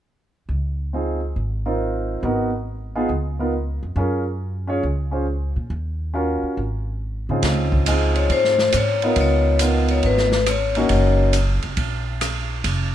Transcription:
0.49 upright bass C#2
0.93 grand piano C4 D#4 F4 G#4
1.36 upright bass G#1
1.66 grand piano C4 D#4 F4 A#4
2.23 upright bass G#1, grand piano B3 D#4 F#4 A#4
2.95 grand piano B3 D#4 F4 G#4
3.09 upright bass C#2
3.39 grand piano B3 D#4 F4 A#4
3.83 upright bass F2
3.96 upright bass F#2, grand piano C#4 F4 G#4 A#4
4.67 grand piano C#4 F4 G#4 C#5
4.83 upright bass C#2
5.11 grand piano C#4 F4 G#4 C5
5.56 upright bass A#2
5.70 upright bass D#2
6.14 grand piano C#4 F4 F#4 A#4
6.43 muted upright bass stroke
6.57 upright bass G#1
7.29 upright bass G#2, grand piano C#3 C4 D#4 F4 G#4
7.42 upright bass C#2, kick, snare, ride
7.72 kick
7.86 grand piano C4 D#4 F4 G#4, hi-hat pedal, ride
8.15 vibraphone C#5, ride
8.30 upright bass G#2, vibraphone C5, kick, ride
8.44 snare
8.59 snare
8.72 upright bass G#2, cross-stick, hi-hat pedal, ride
8.77 vibraphone C#5
9.02 grand piano B3 D#4 F4 A#4, ride
9.16 upright bass C#2, kick, ride
9.21 vibraphone C#5
9.59 grand piano B3 D#4 F4 A#4, hi-hat pedal, ride
9.88 vibraphone C#5, ride
10.03 upright bass G#1, vibraphone B4, kick, ride
10.18 snare
10.32 snare
10.46 vibraphone C#5, cross-stick, hi-hat pedal, ride
10.75 grand piano A#3 C#4 D#4 F#4, ride
10.89 upright bass F#1, vibraphone C#5, kick, ride
11.33 hi-hat pedal, ride
11.62 upright bass F1, ride
11.77 upright bass A#1, kick, ride
12.21 cross-stick, hi-hat pedal, ride
12.64 upright bass F1, kick, ride

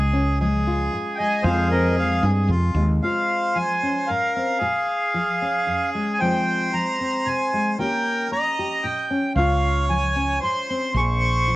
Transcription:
Already playing: fretless electric bass C#2, nylon-string guitar C#3 G#3 F4, harmonica G#4
0.13 nylon-string guitar C#4
0.40 nylon-string guitar F3 G#3, harmonica G#4
0.67 nylon-string guitar F4
0.93 nylon-string guitar G#2
1.15 accordion D#5 G5
1.19 nylon-string guitar G#3, accordion G#5
1.43 fretless electric bass F2, nylon-string guitar F2 F3 G#3, harmonica G#4, accordion C5 F5
1.47 nylon-string guitar C4 G#4
1.71 nylon-string guitar C4, accordion A#4 D#5
1.98 nylon-string guitar F3 G#3, accordion F5
2.23 fretless electric bass G2, nylon-string guitar G#4
2.49 fretless electric bass F2, nylon-string guitar C3, harmonica F4
2.75 fretless electric bass D#2, nylon-string guitar G#3
3.03 nylon-string guitar C#3 F4, harmonica C5, accordion F5
3.55 nylon-string guitar F3, accordion G#5
3.83 nylon-string guitar C#4
4.07 nylon-string guitar G#2, harmonica A#4, accordion F5
4.35 nylon-string guitar C4, accordion F5
4.60 nylon-string guitar A#2 G#4, harmonica G#4
5.14 nylon-string guitar F3
5.42 nylon-string guitar C#4
5.67 nylon-string guitar F2
5.95 nylon-string guitar G#3
6.14 accordion G#5
6.20 nylon-string guitar F2 F3 G#3 C4 G#4, harmonica C5, accordion G5
6.73 nylon-string guitar F3, accordion A#5
7.00 nylon-string guitar C4
7.25 nylon-string guitar C3, accordion G#5
7.53 nylon-string guitar G#3
7.78 nylon-string guitar D#3 A#3 C#4 G4, harmonica A#4, accordion G5
8.32 nylon-string guitar A#3, harmonica D#5, accordion A#5
8.59 nylon-string guitar G4
8.83 nylon-string guitar A#2, accordion G5
9.11 nylon-string guitar C#4
9.36 fretless electric bass C#2, nylon-string guitar C#3 F4, harmonica C#5, accordion F5
9.90 nylon-string guitar F3, accordion G#5
10.16 nylon-string guitar C#4
10.42 nylon-string guitar G#2, harmonica C5, accordion C6
10.69 nylon-string guitar C4, accordion C6
10.94 fretless electric bass A#1, nylon-string guitar A#2 G#4, harmonica C5, accordion C#6
11.48 nylon-string guitar F3

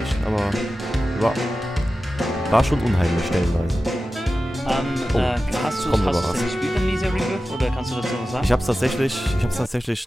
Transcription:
Already playing: horn section A3 C#4 G4, tonewheel organ E5 G5
0.11 fingered electric bass D2, kick, ride
0.37 fingered electric bass D2, ride
0.52 fingered electric bass A2, snare, ride
0.79 tonewheel organ F#3 A3 C4 E4, snare, ride
0.94 fingered electric bass C3, kick, ride
1.20 fingered electric bass C3, horn section C4 D4 F#4, ride
1.35 fingered electric bass B2, horn section C4 D4 F#4, snare, ride
1.62 fingered electric bass B2, ride
1.76 fingered electric bass A1, kick, ride
2.03 fingered electric bass C#2, ride
2.17 fingered electric bass E2, horn section A3 C#4 G4, snare, ride
2.43 tonewheel organ G3 B3 C#4 E4 D#5, ride
2.48 tonewheel organ C5 E5
2.59 fingered electric bass C#2, tonewheel organ C5 E5, kick, ride
2.77 tonewheel organ C#5 F#5
2.86 fingered electric bass C#2, ride
2.91 tonewheel organ C#5 F#5
3.01 fingered electric bass E2, horn section A3 C#4 G4, tonewheel organ G5, snare
3.05 tonewheel organ E5
3.17 snare
3.29 fingered electric bass E2, snare
3.43 fingered electric bass D2, tonewheel organ F#3 A3 C4 D4 E5, kick, closed hi-hat
3.70 fingered electric bass D2, kick, closed hi-hat
3.84 fingered electric bass A2, snare, closed hi-hat
4.12 tenor saxophone F4, closed hi-hat
4.26 fingered electric bass C3, kick, closed hi-hat
4.53 fingered electric bass C3, closed hi-hat
4.58 tenor saxophone D4
4.68 fingered electric bass B2, snare, closed hi-hat
4.84 tenor saxophone F4
4.94 fingered electric bass B2, snare, closed hi-hat
5.09 fingered electric bass F#2, kick, closed hi-hat
5.37 fingered electric bass F#2, tenor saxophone D4, kick, closed hi-hat
5.52 fingered electric bass A2, tenor saxophone A4, snare, closed hi-hat
5.78 tonewheel organ F#3 A3 C4 D4 E4, closed hi-hat
5.94 fingered electric bass F#2, kick, closed hi-hat
6.09 tenor saxophone A4
6.20 fingered electric bass F#2, closed hi-hat
6.35 fingered electric bass A2, tenor saxophone F#4, snare, closed hi-hat
6.62 fingered electric bass A2, snare, closed hi-hat
6.77 fingered electric bass D2, kick, closed hi-hat
7.04 fingered electric bass D2, clean electric guitar B4, kick, closed hi-hat
7.18 fingered electric bass A2, snare, closed hi-hat
7.45 closed hi-hat
7.50 clean electric guitar A4
7.60 fingered electric bass C3, clean electric guitar F#4, kick, closed hi-hat
7.79 clean electric guitar A4
7.86 fingered electric bass C3, closed hi-hat
7.91 clean electric guitar F#4
8.02 fingered electric bass B2, clean electric guitar F#4, snare, closed hi-hat
8.27 fingered electric bass B2, tonewheel organ F#3 A3 C4 D4 E4, closed hi-hat
8.43 fingered electric bass F#2, kick, closed hi-hat
8.70 fingered electric bass F#2, closed hi-hat
8.84 fingered electric bass A2, snare, closed hi-hat
9.10 tonewheel organ F#3 A3 C4 D4 E5, tenor saxophone F4, closed hi-hat
9.26 fingered electric bass F#2, kick, closed hi-hat
9.52 fingered electric bass F#2, tenor saxophone D4, closed hi-hat

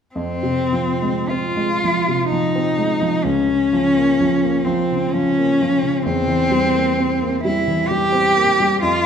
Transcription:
0.15 grand piano F2, cello C4
0.43 grand piano C3
0.72 grand piano F3
1.02 grand piano G#3
1.29 grand piano C4, cello F4
1.57 grand piano G#3
1.84 grand piano F3
2.08 grand piano C3
2.29 grand piano F3, cello D#4
2.55 grand piano C4
2.78 grand piano G#3
3.01 grand piano F3
3.24 grand piano C#2, cello C#4
3.49 grand piano C#3
3.73 grand piano F3
3.97 grand piano A#3
4.20 grand piano F3
4.43 grand piano A#3
4.65 grand piano F3, cello C4
4.92 grand piano C#3
5.10 grand piano F3, cello C#4
5.38 grand piano A#3
5.61 grand piano F3
5.82 grand piano C#3
6.02 grand piano E2, cello C4
6.27 grand piano E3
6.51 grand piano G3
6.74 grand piano A#3
6.99 grand piano C4
7.21 grand piano A#3
7.43 grand piano G3, cello E4
7.67 grand piano E3
7.88 grand piano G3, cello G4
8.12 grand piano C4
8.36 grand piano A#3
8.60 grand piano G3
8.81 grand piano F2, cello F4

